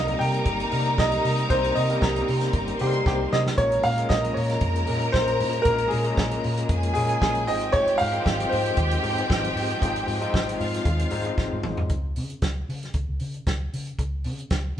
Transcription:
Already playing: C2 C3 G3 A#3 C4 D#4 A4 A#4 D#5 A#5
0.08 closed hi-hat
0.19 C3 G5, open hi-hat
0.34 closed hi-hat
0.45 G1, kick, closed hi-hat
0.60 closed hi-hat
0.71 C3 G3 A#3 C4 D#4 A#4, open hi-hat
0.86 closed hi-hat
0.98 C2 D#5, kick, snare
1.12 closed hi-hat
1.22 C3 C4, open hi-hat
1.38 closed hi-hat
1.48 C2 G3 A#3 C4 D#4 A#4 C5, kick, closed hi-hat
1.64 closed hi-hat
1.75 C3 D#5, open hi-hat
1.89 G3 A#3 C4 C#4 A#4, closed hi-hat
1.97 D#4
2.02 C2, kick, snare
2.16 closed hi-hat
2.28 C3, open hi-hat
2.41 snare, closed hi-hat
2.53 G1, kick, closed hi-hat
2.68 closed hi-hat
2.79 C3 G3 A#3 C4 D#4 G4 A4 C5 C6, open hi-hat
2.87 A#4
2.94 closed hi-hat
3.06 C2 G4, kick, snare
3.33 C3 D#5, snare
3.47 snare
3.55 A#1 C#3 G#3 A#3 C#4 F4 A#4 C#5 A#5, kick, closed hi-hat
3.72 closed hi-hat
3.83 A#2 F5, open hi-hat
3.97 G#3 A#3 C#4 F4 A#4, closed hi-hat
4.09 A#1 D#5, kick, snare
4.24 closed hi-hat
4.34 A#2 C#5, open hi-hat
4.50 snare, closed hi-hat
4.61 F2, kick, closed hi-hat
4.76 closed hi-hat
4.86 A#2 G#3 A#3 C#4 F4 A#4, open hi-hat
5.01 closed hi-hat
5.12 A#1 C5, kick, snare
5.28 closed hi-hat
5.40 A#2, open hi-hat
5.53 closed hi-hat
5.62 A#1 G#3 A#3 A#4, kick, closed hi-hat
5.66 C#4 F4 A#4
5.78 closed hi-hat
5.88 G#4, open hi-hat
5.93 A#2
6.04 G#3 A#3 C#4 F4 A#4, closed hi-hat
6.17 A#1, kick, snare
6.31 closed hi-hat
6.44 A#2, open hi-hat
6.57 closed hi-hat
6.69 F2 G#4 G#5, kick, closed hi-hat
6.83 closed hi-hat
6.94 A#2 G#3 A#3 C#4 F4 G#4 A#4, open hi-hat
7.09 closed hi-hat
7.21 A#1 G#4, kick, snare
7.35 closed hi-hat
7.47 G#1 F3 G#3 C4 D#4 F4 G4 C5 D#5 G5, open hi-hat
7.61 closed hi-hat
7.72 C#5, kick, closed hi-hat
7.88 closed hi-hat
7.98 G#2 F5, open hi-hat
8.12 G#3 C4 D#4 F4 A#4, closed hi-hat
8.20 C5
8.26 G#1, kick, snare
8.40 closed hi-hat
8.49 G#2 C5, open hi-hat
8.66 closed hi-hat
8.77 D#2, kick, closed hi-hat
8.91 closed hi-hat
9.03 G#2 G#3 C4 D#4 F4 B4, open hi-hat
9.11 C5
9.18 closed hi-hat
9.30 G#1, kick, snare
9.44 closed hi-hat
9.55 G#2 G#3, open hi-hat
9.70 closed hi-hat
9.81 G#1 G#3 C4 D#4 F4 G#4, kick, closed hi-hat
9.96 closed hi-hat
10.07 G#2, open hi-hat
10.21 G#3 C4 D#4 F4 C5, closed hi-hat
10.34 G#1, kick, snare
10.49 closed hi-hat
10.59 G#2 F4 F5, open hi-hat
10.74 snare, closed hi-hat
10.85 D#2, kick, closed hi-hat
10.99 closed hi-hat
11.10 G#2 G#3 C4 D#4 F4 C5, open hi-hat
11.25 closed hi-hat
11.38 G#1, kick, snare
11.52 G#2
11.63 G#1, mid tom
11.77 G#2, floor tom
11.89 C#2, kick, closed hi-hat
12.16 C#3, open hi-hat
12.30 closed hi-hat
12.42 C#2, kick, snare, closed hi-hat
12.69 C#3, open hi-hat
12.83 snare, closed hi-hat
12.94 C#2, kick, closed hi-hat
13.09 C#2
13.20 C#3, open hi-hat
13.34 closed hi-hat
13.47 C#2, kick, snare, closed hi-hat
13.73 C#3, open hi-hat
13.87 closed hi-hat
13.99 C#2, kick, closed hi-hat
14.24 C#3, open hi-hat
14.39 closed hi-hat
14.50 C#2, kick, snare, closed hi-hat

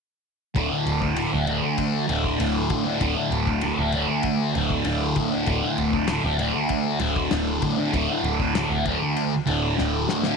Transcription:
0.55 D1 D2 A2 D3, kick, ride
0.71 A2 D3
0.86 D1, ride
1.00 A2 D3, kick
1.16 D2 A2 D3, ride
1.33 D1, muted distorted electric guitar stroke
1.47 D2 A2 D3, ride
1.63 muted distorted electric guitar stroke
1.78 kick, ride
2.07 D1 D2 A2 D3, ride
2.24 kick
2.38 D1 D2 A2 D3, ride
2.70 D2 A2 D3, kick, ride
2.85 A2 D3
3.00 D1 D2 A2 D3, kick, ride
3.16 A2 D3
3.31 D1, ride
3.47 A2 D3, kick
3.61 D2 A2, ride
3.66 D3
3.78 D1, muted distorted electric guitar stroke
3.92 D2 A2 D3, ride
4.08 muted distorted electric guitar stroke
4.23 kick, ride
4.54 D1 D2 A2 D3, ride
4.70 kick
4.85 D1 D2 A2, ride
4.89 D3
5.16 D2 A2 D3, kick, ride
5.31 A2 D3
5.46 D1 D2 A2 D3, kick, ride
5.63 A2 D3
5.78 D1, ride
5.93 A2 D3, kick
6.08 D2, snare, ride
6.12 A2 D3
6.24 D1, muted distorted electric guitar stroke
6.39 D2 A2 D3, ride
6.54 muted distorted electric guitar stroke
6.69 kick, ride
7.00 D1 D2 A2 D3, ride
7.16 kick
7.30 D1 D2 A2 D3, snare, ride
7.62 D2 A2 D3, kick, ride
7.77 A2 D3
7.93 D1 D2 A2 D3, kick, ride
8.10 A2 D3
8.23 D1, ride
8.39 A2 D3, kick
8.55 D2 A2 D3, snare, ride
8.70 D1, muted distorted electric guitar stroke
8.85 D2 A2 D3, kick, ride
9.01 muted distorted electric guitar stroke
9.17 ride
9.46 D1 D2 A2 D3, ride
9.76 D1 D2 A2 D3, snare
10.08 D2 A2 D3, snare
10.23 A2 D3, snare

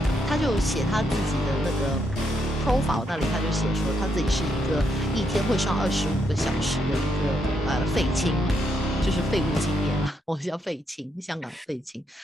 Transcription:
0.04 C1 C2 G2 C3, kick, open hi-hat
0.57 kick, open hi-hat
1.10 G1 G2 D3 G3, snare, open hi-hat
1.64 open hi-hat
1.90 C1 C2 G2
2.16 D1 D2 A2 D3, open hi-hat
2.69 kick, open hi-hat
2.95 muted fingered electric bass stroke, muted distorted electric guitar stroke
3.21 G#1 G#2 D#3 G#3, snare, open hi-hat
3.75 open hi-hat
4.27 C1 C2 G2 C3, kick, open hi-hat
4.81 kick, open hi-hat
5.32 G1 G2 D3 G3, snare, open hi-hat
5.86 open hi-hat
6.11 C1 C2 G2
6.37 D1 D2 A2, snare
6.64 F1 F2 C3
6.90 G1 G2 D3 G3, snare
7.43 G#1 G#2 D#3 G#3, mid tom
7.70 mid tom
7.95 F1 F2 C3, floor tom
8.22 A#1 A#2 F3, floor tom
8.48 C1 C2 G2 C3, kick, crash
9.02 kick, open hi-hat
9.54 G1 G2 D3 G3, snare, open hi-hat

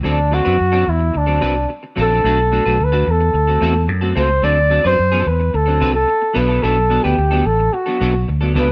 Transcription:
0.03 D2 F#3 C4 D4 A4
0.31 F#3 C4 D4 F#4 A4
0.45 F#2 F#3 C4 D4 B4
0.58 F#2, muted clean electric guitar stroke
0.72 F#3 C4 D4 A4
0.86 E2 E4, muted clean electric guitar stroke
0.99 muted clean electric guitar stroke
1.14 D2 D4, muted clean electric guitar stroke
1.26 F#3 C4 D4 A4
1.40 C2 F#3 C4 D4 B4
1.55 muted clean electric guitar stroke
1.69 muted clean electric guitar stroke
1.83 muted clean electric guitar stroke
1.96 A#1 F#3 C4 D4 A4
2.01 A4
2.10 F#3 C4 D4 A4
2.24 B1 A3 D4 F#4 A4
2.52 A3 D4 F#4 A4
2.65 B1 A3 D4 F#4 B4
2.79 D2, muted clean electric guitar stroke
2.84 B4
2.92 A3 D4 F#4 A4
3.07 E2, muted clean electric guitar stroke
3.11 A4
3.21 muted clean electric guitar stroke
3.34 D2, muted clean electric guitar stroke
3.47 A3 C4 F#4 A4
3.61 E2 A3 C4 F#4 A4
3.75 muted clean electric guitar stroke
3.88 F#2, muted clean electric guitar stroke
4.01 A3 C4 F#4 A4
4.15 C#2 A3 C4 F#4 A4 C5
4.30 muted clean electric guitar stroke
4.42 D2 F#3 C4 D4 A4 D5
4.70 F#3 C4 D4 A4
4.84 F#2 F#3 C4 D4 B4 C5
4.98 F#2, muted clean electric guitar stroke
5.12 F#3 C4 D4 A4
5.26 E2 B4, muted clean electric guitar stroke
5.40 muted clean electric guitar stroke
5.53 D2 A4, muted clean electric guitar stroke
5.66 F#3 C4 D4 A4
5.80 C2 F#3 C4 D4 B4
5.94 A4, muted clean electric guitar stroke
6.08 muted clean electric guitar stroke
6.22 muted clean electric guitar stroke
6.34 B1 F#3 B3 D4 A4 B4
6.48 F#3 B3 D4 A4
6.62 B1 F#3 B3 D4 A4
6.90 F#3 B3 D4 A4
7.03 D2 F#3 B3 D4 G4 B4
7.17 D2, muted clean electric guitar stroke
7.31 F#3 B3 D4 A4
7.44 A1 A4, muted clean electric guitar stroke
7.59 muted clean electric guitar stroke
7.73 F#4, muted clean electric guitar stroke
7.86 F#3 B3 D4 A4
8.00 B1 F#3 B3 D4 A4
8.14 muted clean electric guitar stroke
8.28 D2, muted clean electric guitar stroke
8.41 F#3 B3 D4 A4
8.54 C#2 F#3 B3 D4 A4
8.59 B4
8.68 muted clean electric guitar stroke

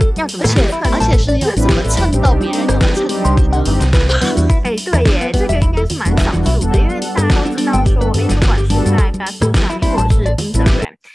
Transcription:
0.01 A4, kick, closed hi-hat, high bongo, shaker
0.16 closed hi-hat, high conga, shaker
0.29 open hi-hat
0.44 A2 A4, cross-stick, closed hi-hat, high bongo, low conga, shaker
0.56 G4, kick, snare, closed hi-hat, high conga, shaker
0.72 E4, closed hi-hat, shaker
0.84 G3 C4 D4 E4 C5, muted fingered electric bass stroke, kick, open hi-hat
1.00 A1 A5, closed hi-hat, high bongo, high conga, shaker
1.13 A4, kick, closed hi-hat, shaker
1.29 D5, closed hi-hat, shaker
1.41 open hi-hat, high bongo, low conga
1.56 A1 G3 C4 D4 E4 B4, closed hi-hat, high conga, shaker
1.69 G4, kick, snare, closed hi-hat, shaker
1.84 A1 G3 C4 D4 E4 A4 B4, closed hi-hat, shaker
1.97 E1 E4, open hi-hat, high bongo, high conga
2.12 A1 G3 C4 D4 D#4 G4, closed hi-hat, shaker
2.25 C2 C5, kick, closed hi-hat, shaker
2.41 high bongo, high conga, shaker
2.53 open hi-hat
2.68 G1 C5, cross-stick, closed hi-hat, shaker
2.81 B4, kick, snare, closed hi-hat, high conga, shaker
2.96 G4, closed hi-hat, high bongo, shaker
3.09 G3 C4 D4 D#4 G4, open hi-hat
3.25 C2 C6, closed hi-hat, high conga, shaker
3.37 C5, kick, closed hi-hat, high bongo, shaker
3.53 F#5, closed hi-hat, shaker
3.65 G1 G3 C4 D4 D#4 G4, open hi-hat, low conga
3.80 C2, snare, closed hi-hat, high conga, shaker
3.93 B4, kick, snare, closed hi-hat, high bongo, shaker
4.09 C5, closed hi-hat, shaker
4.21 G3 B3 D4 E4 F#4, muted fingered electric bass stroke, open hi-hat, high conga, low conga
4.37 E2, closed hi-hat, high bongo, shaker
4.50 E4, kick, closed hi-hat, shaker
4.65 closed hi-hat, high conga, shaker
4.78 open hi-hat
4.93 E2 E4, cross-stick, closed hi-hat, high bongo, low conga, shaker
5.06 D4, kick, snare, closed hi-hat, high conga, shaker
5.21 B3, closed hi-hat, shaker
5.34 G3 B3 D4 E4 G4, muted fingered electric bass stroke, kick, open hi-hat, high bongo
5.49 E1 E5, closed hi-hat, high conga, shaker
5.62 E4, kick, closed hi-hat, shaker
5.77 A4, closed hi-hat, shaker
5.90 open hi-hat, high bongo, low conga
6.05 E1 G3 B3 D4 E4 F#4, closed hi-hat, high conga, shaker
6.18 E5, kick, snare, closed hi-hat, shaker
6.33 E1 E3 G3 B3 D4 E4 F#4, closed hi-hat, high bongo, shaker
6.46 B1 E4, open hi-hat, high conga
6.60 E1 G3 B3 D4 A4 F#5, closed hi-hat, shaker
6.74 G1 G4, kick, closed hi-hat, shaker
6.89 high conga, shaker
7.02 open hi-hat, high bongo
7.17 G2 G4, cross-stick, closed hi-hat, shaker
7.30 F#4, kick, snare, closed hi-hat, high conga, shaker
7.45 D4, closed hi-hat, high bongo, shaker
7.58 G3 B3 D4 A4, open hi-hat
7.73 G1 G5, closed hi-hat, high conga, shaker
7.86 G4, kick, closed hi-hat, shaker
8.01 B4, closed hi-hat, high bongo, shaker
8.14 G2 G3 B3 D4 F#4 A4, open hi-hat, low conga
8.29 G1, snare, closed hi-hat, high conga, shaker
8.42 F#4, kick, snare, closed hi-hat, high bongo, shaker
8.57 G4, closed hi-hat, shaker
8.70 G3 B3 D4 F#4 A4, open hi-hat, high conga, low conga
8.86 G2, closed hi-hat, shaker
8.98 A4, kick, closed hi-hat, high bongo, shaker
9.14 closed hi-hat, high conga, shaker
9.26 open hi-hat
9.41 A2 A4, cross-stick, closed hi-hat, high bongo, low conga, shaker
9.54 G4, kick, snare, closed hi-hat, high conga, shaker
9.70 E4, closed hi-hat, shaker
9.82 G3 C4 D4 E4 C5, muted fingered electric bass stroke, kick, open hi-hat
9.97 A1 A5, closed hi-hat, high bongo, high conga, shaker
10.10 A4, kick, closed hi-hat, shaker
10.26 D5, closed hi-hat, shaker
10.38 open hi-hat, high bongo, low conga
10.53 A1 G3 C4 D4 E4 B4, closed hi-hat, high conga, shaker
10.66 G4, kick, snare, closed hi-hat, shaker
10.82 G3

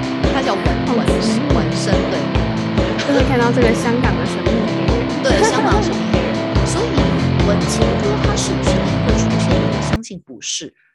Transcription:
Already playing: C3 E3 G3 C4 E4
0.03 closed hi-hat
0.22 C3 E3 G3 C4 E4, kick, snare, closed hi-hat
0.43 F2 C3 F3 A3 C4 F4, closed hi-hat
0.65 F3 A3 C4 F4, kick, closed hi-hat
0.86 F3 A3 C4 F4, closed hi-hat
1.07 kick, snare, closed hi-hat
1.28 C3 E3 G3 C4 E4, closed hi-hat
1.50 C3 E3 G3 C4 E4, kick, closed hi-hat
1.71 closed hi-hat
1.91 C3 E3 G3 C4 E4, kick, snare, closed hi-hat
2.13 G3 C4 E4, closed hi-hat
2.35 A2 E3 A3 C4 E4, kick, closed hi-hat
2.55 A3 C4 E4, closed hi-hat
2.78 kick, snare, closed hi-hat
2.98 A3 C4 E4, closed hi-hat
3.19 C3 E3 G3 C4 E4, kick, closed hi-hat
3.41 closed hi-hat
3.61 C3 E3 G3 C4 E4, kick, snare, closed hi-hat
3.82 F2 C3 F3 A3 C4 F4, closed hi-hat
4.03 F3 A3 C4 F4, kick, closed hi-hat
4.25 A3 C4 F4, closed hi-hat
4.29 F3
4.46 kick, snare, closed hi-hat
4.67 C3 E3 G3 C4 E4, closed hi-hat
4.88 C3 E3 G3 C4 E4, kick, closed hi-hat
5.09 closed hi-hat
5.29 C3 E3 G3 C4 E4, kick, snare, closed hi-hat
5.50 G3 C4 E4, snare, closed hi-hat
5.71 A2 E3 A3 C4 E4, kick, closed hi-hat
5.91 A3 C4 E4, closed hi-hat
6.13 kick, snare, closed hi-hat
6.33 A3 C4 E4, closed hi-hat
6.53 C2 C3 E3 G3 C4 E4, kick, closed hi-hat
6.77 closed hi-hat
6.95 E2 C3 E3 G3 C4 E4, kick, snare, closed hi-hat
7.18 F1 C3 F3 A3 C4 F4, closed hi-hat
7.22 F2
7.39 F2 F3 A3 C4 F4, kick, closed hi-hat
7.60 D2 F3 A3 C4 F4, closed hi-hat
7.81 F1, kick, snare, closed hi-hat
8.02 C2 C3 E3 G3 C4 E4, closed hi-hat
8.22 C2 C3 E3 G3 C4 E4, kick, closed hi-hat
8.45 C2, closed hi-hat
8.65 C2 C3 E3 G3 C4 E4, kick, snare, closed hi-hat
8.86 G#1 G3 C4 E4, closed hi-hat
9.07 A1 A2 E3 A3 C4 E4, kick, closed hi-hat
9.29 A1 A3 C4 E4, closed hi-hat
9.51 A1, kick, snare, closed hi-hat
9.72 D2 A3 C4 E4, closed hi-hat

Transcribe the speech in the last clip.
他叫纹纹纹身，对。就会看到这个香港的神秘黑人，对香港的神 秘黑人。所以文青哥他是不是第一个出现的？我相信不是。